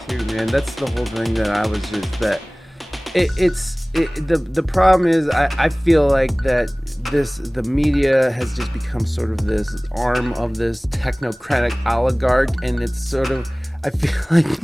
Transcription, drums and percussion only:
0.09 kick loud
0.09 snare medium
0.09 closed hi-hat medium
0.19 snare medium
0.19 high woodblock medium
0.29 snare medium
0.29 closed hi-hat medium
0.39 snare medium
0.39 high woodblock medium
0.48 kick medium
0.48 snare medium
0.48 closed hi-hat medium
0.58 snare medium
0.67 snare loud
0.67 open hi-hat loud
0.72 closed hi-hat medium
0.77 snare medium
0.87 kick medium
0.87 snare loud
0.87 closed hi-hat medium
0.97 snare medium
0.97 high woodblock medium
1.06 snare loud
1.06 closed hi-hat medium
1.16 snare medium
1.25 kick loud
1.25 snare loud
1.25 closed hi-hat medium
1.35 snare medium
1.45 snare loud
1.45 closed hi-hat medium
1.55 snare medium
1.64 kick loud
1.64 snare loud
1.64 closed hi-hat medium
1.74 snare medium
1.74 high woodblock medium
1.84 snare loud
1.84 closed hi-hat medium
1.94 snare medium
1.94 high woodblock medium
2.03 kick loud
2.03 snare loud
2.03 closed hi-hat medium
2.13 snare medium
2.22 snare loud
2.22 open hi-hat loud
2.27 closed hi-hat medium
2.32 snare medium
2.80 snare medium
2.93 snare medium
3.06 snare loud
3.19 kick loud
3.19 closed hi-hat medium
3.19 crash loud
3.29 high woodblock medium
3.38 closed hi-hat medium
3.48 high woodblock medium
3.58 closed hi-hat medium
3.77 open hi-hat medium
3.82 closed hi-hat medium
3.96 clap loud
3.96 closed hi-hat medium
4.06 high woodblock medium
4.16 closed hi-hat medium
4.35 closed hi-hat medium
4.55 closed hi-hat medium
4.74 kick loud
4.74 closed hi-hat medium
4.84 high woodblock medium
4.93 closed hi-hat medium
5.03 high woodblock medium
5.13 closed hi-hat medium
5.32 clap medium
5.32 open hi-hat medium
5.37 closed hi-hat medium
5.51 clap loud
5.51 closed hi-hat medium
5.71 closed hi-hat medium
5.90 closed hi-hat medium
6.09 closed hi-hat medium
6.29 kick loud
6.29 closed hi-hat medium
6.39 high woodblock medium
6.48 closed hi-hat medium
6.58 high woodblock medium
6.68 closed hi-hat medium
6.87 open hi-hat medium
6.92 closed hi-hat medium
7.06 clap loud
7.06 closed hi-hat medium
7.16 high woodblock medium
7.26 closed hi-hat medium
7.45 closed hi-hat medium
7.64 closed hi-hat medium
7.84 kick loud
7.84 closed hi-hat medium
7.94 high woodblock medium
8.03 closed hi-hat medium
8.13 high woodblock medium
8.22 closed hi-hat medium
8.42 clap medium
8.42 open hi-hat medium
8.47 closed hi-hat medium
8.61 clap loud
8.61 closed hi-hat medium
8.80 closed hi-hat medium
9.00 closed hi-hat medium
9.19 closed hi-hat medium
9.38 kick loud
9.38 closed hi-hat medium
9.48 high woodblock medium
9.58 closed hi-hat medium
9.68 high woodblock medium
9.77 closed hi-hat medium
9.97 open hi-hat medium
10.02 closed hi-hat medium
10.16 clap loud
10.16 closed hi-hat medium
10.26 high woodblock medium
10.35 closed hi-hat medium
10.55 closed hi-hat medium
10.74 closed hi-hat medium
10.93 kick loud
10.93 closed hi-hat medium
11.03 high woodblock medium
11.13 closed hi-hat medium
11.23 high woodblock medium
11.32 closed hi-hat medium
11.51 clap medium
11.51 open hi-hat loud
11.56 closed hi-hat medium
11.71 clap loud
11.71 closed hi-hat medium
11.90 closed hi-hat medium
12.09 closed hi-hat medium
12.29 closed hi-hat medium
12.48 kick loud
12.48 closed hi-hat medium
12.58 high woodblock medium
12.67 closed hi-hat medium
12.77 high woodblock medium
12.87 closed hi-hat medium
13.06 open hi-hat loud
13.11 closed hi-hat medium
13.26 clap loud
13.26 closed hi-hat medium
13.36 high woodblock medium
13.45 closed hi-hat medium
13.64 closed hi-hat medium
13.84 closed hi-hat medium
14.03 kick loud
14.03 closed hi-hat medium
14.13 high woodblock medium
14.22 closed hi-hat medium

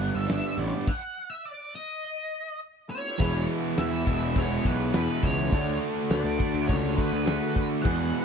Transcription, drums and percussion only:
0.00 open hi-hat medium
0.29 snare loud
0.29 open hi-hat medium
0.59 open hi-hat medium
0.87 kick loud
0.87 crash medium
3.20 kick loud
3.20 crash loud
3.49 ride medium
3.77 snare loud
3.77 ride loud
3.93 snare soft
4.07 kick medium
4.07 ride medium
4.36 kick loud
4.36 ride loud
4.65 kick medium
4.65 ride medium
4.94 snare loud
4.94 ride loud
5.23 kick medium
5.23 ride medium
5.52 kick loud
5.52 ride loud
5.81 ride medium
6.10 snare loud
6.10 ride loud
6.26 snare soft
6.40 kick medium
6.40 ride medium
6.69 kick loud
6.69 ride loud
6.98 kick medium
6.98 ride medium
7.27 snare loud
7.27 ride loud
7.56 kick medium
7.56 ride medium
7.85 kick loud
7.85 ride loud
8.14 ride medium

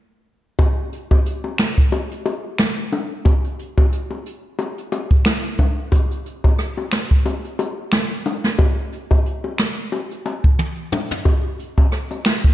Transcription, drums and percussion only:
0.59 kick loud
0.59 closed hi-hat medium
0.59 high bongo medium
0.93 closed hi-hat medium
1.11 kick medium
1.11 high bongo medium
1.26 closed hi-hat medium
1.44 high bongo medium
1.58 finger snap loud
1.58 snare loud
1.58 closed hi-hat medium
1.78 kick medium
1.92 closed hi-hat medium
1.92 high bongo medium
2.11 closed hi-hat medium
2.25 closed hi-hat medium
2.25 high bongo medium
2.58 finger snap medium
2.58 cross-stick loud
2.58 snare loud
2.58 closed hi-hat medium
2.92 closed hi-hat medium
2.92 low bongo medium
3.25 kick loud
3.25 closed hi-hat medium
3.25 high bongo medium
3.44 closed hi-hat medium
3.59 closed hi-hat medium
3.78 kick loud
3.78 high bongo medium
3.92 closed hi-hat medium
4.11 high bongo medium
4.26 closed hi-hat medium
4.59 closed hi-hat medium
4.59 high bongo medium
4.78 closed hi-hat medium
4.92 closed hi-hat medium
4.92 high bongo medium
5.11 kick loud
5.25 finger snap medium
5.25 cross-stick loud
5.25 snare loud
5.25 closed hi-hat medium
5.59 kick medium
5.59 closed hi-hat medium
5.59 low bongo medium
5.92 kick loud
5.92 closed hi-hat medium
5.92 high bongo medium
6.11 closed hi-hat medium
6.26 closed hi-hat medium
6.44 kick loud
6.44 high bongo medium
6.59 cross-stick medium
6.59 closed hi-hat medium
6.77 high bongo medium
6.92 finger snap loud
6.92 snare loud
6.92 closed hi-hat medium
7.11 kick medium
7.26 closed hi-hat medium
7.26 high bongo medium
7.44 closed hi-hat medium
7.59 closed hi-hat medium
7.59 high bongo medium
7.92 finger snap medium
7.92 cross-stick medium
7.92 snare loud
7.92 closed hi-hat medium
8.11 closed hi-hat medium
8.26 closed hi-hat medium
8.26 low bongo medium
8.44 snare medium
8.59 kick loud
8.59 closed hi-hat medium
8.59 high bongo medium
8.92 closed hi-hat medium
9.11 kick loud
9.11 high bongo medium
9.26 closed hi-hat medium
9.44 high bongo medium
9.58 finger snap loud
9.58 snare loud
9.58 closed hi-hat medium
9.92 closed hi-hat medium
9.92 high bongo medium
10.11 closed hi-hat medium
10.25 closed hi-hat medium
10.25 high bongo medium
10.44 kick loud
10.59 high tom medium
10.92 mid tom loud
10.92 low bongo medium
11.11 floor tom loud
11.25 kick loud
11.25 closed hi-hat medium
11.25 high bongo medium
11.59 closed hi-hat medium
11.78 kick loud
11.78 high bongo medium
11.92 cross-stick medium
11.92 closed hi-hat medium
12.11 closed hi-hat medium
12.11 high bongo medium
12.25 finger snap loud
12.25 snare loud
12.25 closed hi-hat medium
12.44 kick loud

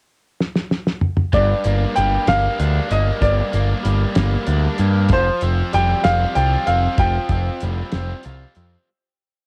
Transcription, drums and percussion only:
0.40 snare medium
0.55 snare medium
0.71 snare medium
0.87 snare medium
1.01 mid tom medium
1.17 mid tom medium
1.33 kick medium
1.33 closed hi-hat medium
1.64 closed hi-hat medium
1.96 closed hi-hat medium
2.28 snare loud
2.28 closed hi-hat medium
2.60 closed hi-hat medium
2.91 closed hi-hat medium
3.22 kick loud
3.22 closed hi-hat medium
3.53 closed hi-hat medium
3.85 closed hi-hat medium
4.15 snare loud
4.15 closed hi-hat medium
4.46 closed hi-hat medium
4.78 closed hi-hat medium
5.08 kick medium
5.08 closed hi-hat medium
5.41 closed hi-hat soft
5.73 closed hi-hat medium
6.04 snare loud
6.04 closed hi-hat medium
6.35 closed hi-hat medium
6.67 closed hi-hat medium
6.98 kick loud
6.98 closed hi-hat medium
7.29 kick medium
7.29 closed hi-hat medium
7.60 closed hi-hat medium
7.92 snare loud
7.92 closed hi-hat medium
8.23 closed hi-hat medium
8.55 closed hi-hat medium

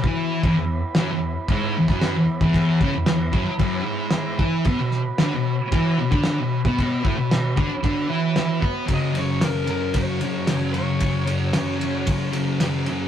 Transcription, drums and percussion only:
0.04 kick loud
0.43 kick loud
0.43 crash medium
0.95 snare loud
0.95 crash medium
1.49 kick loud
1.49 crash medium
1.88 kick loud
1.88 snare soft
2.02 snare loud
2.02 crash medium
2.41 kick loud
2.54 kick medium
2.54 crash medium
2.81 kick loud
3.06 snare loud
3.06 crash medium
3.33 kick loud
3.59 kick loud
3.59 crash medium
4.11 snare loud
4.11 crash medium
4.39 kick loud
4.64 kick loud
4.64 crash medium
4.91 snare soft
5.18 snare loud
5.18 crash medium
5.72 kick loud
5.72 crash medium
6.12 kick loud
6.24 snare loud
6.24 crash medium
6.65 kick loud
6.79 kick loud
6.79 crash medium
7.05 kick loud
7.31 snare loud
7.31 crash medium
7.57 kick loud
7.84 kick loud
7.84 crash medium
8.36 snare loud
8.36 crash medium
8.62 kick medium
8.88 kick loud
8.88 ride medium
9.15 ride medium
9.41 snare loud
9.41 ride medium
9.67 ride medium
9.94 kick loud
9.94 ride medium
10.21 ride medium
10.47 snare loud
10.47 ride medium
10.74 ride medium
11.00 kick loud
11.00 ride medium
11.27 ride medium
11.53 snare loud
11.53 ride loud
11.81 ride medium
12.07 kick loud
12.07 ride medium
12.33 ride medium
12.60 snare loud
12.60 ride medium
12.86 ride medium

